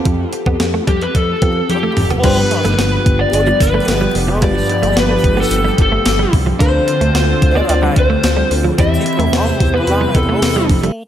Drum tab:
CC |----------------|x---------------|----------------|----------------|
HH |x-x-x-xxx-x-x-ox|x-xxx-x-x-x-x-o-|x-xxx-x-x-x-x-o-|x-xxx-x-x-x-x-o-|
TB |----------------|----x-------x---|----x-------x---|----x-------x---|
SD |----o-----------|----o-------o---|----o-------o---|----o-------o---|
T1 |------------o---|----------------|----------------|----------------|
T2 |--------------o-|----------------|----------------|----------------|
FT |---------------o|----------------|----------------|----------------|
BD |o--o--o-o-o-----|o-----o---o-----|o-----o---o---o-|o-----o---o-----|

CC |----------------|
HH |x-xxx-x-x-x-x-ox|
TB |----x-------x---|
SD |----o-------o---|
T1 |----------------|
T2 |----------------|
FT |----------------|
BD |o-----o---o---o-|